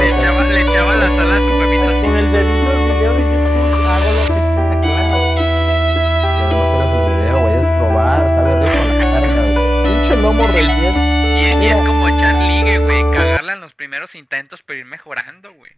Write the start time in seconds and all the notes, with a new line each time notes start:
Already playing: B1 D4 B4
0.12 C#5 F#5
0.40 D4
0.67 B4 D5
0.94 D4 C#5
1.22 B4 D5
1.50 D4
1.78 F#5
2.06 D2 D4 F#4
2.35 A4
2.62 D4
2.90 D5
3.17 D4, reverse cymbal
3.45 D5
3.73 D6
4.01 D5
4.28 E2 E4
4.57 G4
4.84 E4 F#5
5.11 B4 F#5
5.39 E4 E5
5.68 E5
5.96 E4
6.23 G4
6.51 E4 B4
6.80 B4
7.07 E4
7.35 E5
7.62 E4
7.90 G4
8.17 E4
8.45 B4
8.72 B1 D4 D5
9.01 C#5 F#5
9.28 D4 D5
9.56 B4
9.84 D4 E5
10.12 D5
10.40 D4 E5
10.68 F#5
10.95 D2 D4 F#5
11.23 A4
11.51 D4 A5
11.79 D5
12.07 D4
12.34 F#5
12.62 A4
12.90 D6
13.17 E2 E4 B4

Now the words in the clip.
Le hago echaba, tu- le echaba la sal a su huevito Pues así. con el debido video de YouTube hago lo que sea, claro. Pero no solo es el video, güey, es probar, sabe rico a la carga, güey. Pinche lomo relleno. Y, y es como echar ligue, güey. Cagarla en los primeros intentos, pero ir mejorando, güey.